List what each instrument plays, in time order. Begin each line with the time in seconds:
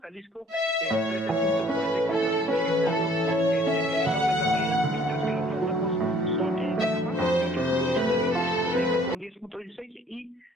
0.52 violin section E5
0.90 upright piano A2, ambient pad E3 C#4 A4, violin section C#5
1.29 upright piano E3, violin section C#5
1.69 upright piano C#4, violin section B4
2.09 upright piano E4, violin section A4
2.48 upright piano C#4, violin section B4
2.87 upright piano E3, violin section A4
3.27 upright piano E4, violin section C#5
3.66 upright piano C#4, violin section E5
4.05 upright piano D2, ambient pad D4 F#4, violin section F#5
4.44 upright piano A2
4.83 upright piano D3
5.23 upright piano A3
5.62 upright piano F#3
6.00 upright piano A2
6.40 upright piano F#3
6.78 upright piano A3, violin section E5
7.18 upright piano F2, ambient pad F3 C4 A4, violin section C5
7.56 upright piano C3, violin section C5
7.96 upright piano A3, violin section B4
8.34 upright piano F4, violin section A4
8.72 upright piano C4, violin section B4